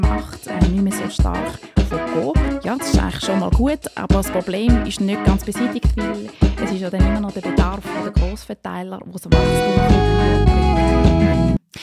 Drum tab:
CC |----------------|----------------|----------------|--------x-------|
HH |xxoxxxoxxxoxxxox|xxoxxxoxxxoxxxox|xxoxxxoxxxoxxxox|xxoxxxox--------|
SD |----o-------o---|----o-------o---|----o-------o---|----o-----------|
BD |o---o---o---o---|o---o---o---o---|o---o---o---o---|o---o---o-------|

CC |x---------------|
HH |-xoxxxoxxxoxxxox|
SD |----o-------oo--|
BD |o---o---o---o---|